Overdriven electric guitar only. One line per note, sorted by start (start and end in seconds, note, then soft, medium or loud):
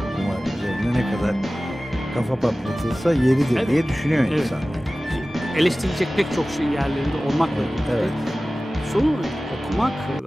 0.00 0.19 D2 medium
0.00 0.20 A2 loud
0.20 0.43 D2 medium
0.20 0.44 A2 medium
0.44 0.67 D2 medium
0.44 0.68 A2 medium
0.69 0.92 D2 medium
0.69 0.92 A2 medium
0.94 1.18 C3 loud
0.94 1.18 G3 loud
0.94 1.19 C4 loud
1.19 1.42 C3 medium
1.19 1.42 G3 medium
1.44 1.68 F2 loud
1.44 1.68 C3 loud
1.44 1.68 F3 loud
1.69 1.91 F2 medium
1.69 1.92 C3 medium
1.93 2.16 D2 loud
1.93 2.17 A2 medium
1.93 2.17 D3 loud
2.19 2.40 D2 medium
2.19 2.41 A2 medium
2.43 2.65 D2 medium
2.43 2.65 A2 loud
2.66 2.89 D2 medium
2.66 2.89 A2 medium
2.90 3.13 D2 medium
2.90 3.13 A2 loud
3.16 3.38 D2 medium
3.16 3.38 A2 medium
3.41 3.63 D2 medium
3.41 3.63 A2 medium
3.65 3.87 D2 medium
3.65 3.87 A2 medium
3.89 4.11 D2 medium
3.89 4.11 A2 medium
4.13 4.35 D2 medium
4.13 4.36 A2 medium
4.38 4.60 D2 medium
4.38 4.60 A2 medium
4.62 4.84 D2 medium
4.62 4.84 A2 medium
4.86 5.09 D2 medium
4.86 5.08 A2 medium
5.12 5.33 D2 medium
5.12 5.34 A2 medium
5.35 5.58 F2 medium
5.35 5.59 C3 loud
5.35 5.59 F3 loud
5.60 5.82 F2 medium
5.60 5.82 C3 medium
5.84 6.80 D2 medium
5.84 6.31 A2 loud
5.84 6.33 D3 loud
5.84 6.34 A3 medium
5.84 6.35 F#4 loud
6.33 6.80 A2 medium
6.33 6.82 D3 medium
6.33 6.82 A3 loud
6.33 6.82 F#4 loud
6.80 7.30 D2 loud
6.80 7.28 A2 loud
6.80 7.07 D3 loud
6.80 7.06 A3 loud
6.80 7.05 F#4 loud
7.06 7.29 D3 medium
7.06 7.31 A3 medium
7.06 7.31 F#4 medium
7.29 7.77 A2 medium
7.29 7.56 D3 medium
7.29 7.55 A3 medium
7.29 7.53 F#4 medium
7.55 7.77 D3 medium
7.55 7.78 A3 medium
7.55 7.79 F#4 medium
7.77 8.51 D2 medium
7.77 8.24 A2 loud
7.77 8.25 D3 loud
7.77 8.27 A3 loud
7.77 8.27 F#4 loud
8.25 8.73 A2 medium
8.25 8.74 D3 medium
8.25 8.74 A3 loud
8.25 8.75 F#4 medium
8.73 9.23 D2 loud
8.73 9.20 A2 loud
8.73 8.99 D3 loud
8.73 8.97 A3 loud
8.73 8.96 F#4 loud
8.97 9.22 D3 medium
8.97 9.23 A3 medium
8.97 9.24 F#4 medium
9.22 9.70 A2 medium
9.22 9.47 D3 medium
9.22 9.46 A3 medium
9.22 9.45 F#4 medium
9.46 9.69 D3 medium
9.46 9.71 A3 medium
9.46 9.70 F#4 medium
9.70 10.19 G2 loud
9.70 10.19 D3 loud
9.70 10.18 G3 loud
9.70 10.18 B3 loud
9.70 10.19 D4 loud
9.70 10.19 G4 loud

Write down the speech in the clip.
Okuma üzerine ne kadar kafa patlatılsa yeridir evet. diye düşünüyor evet. insan yani. Eleştirilecek pek çok şey yerleri de olmakla o, birlikte. Evet. Sorun okumak,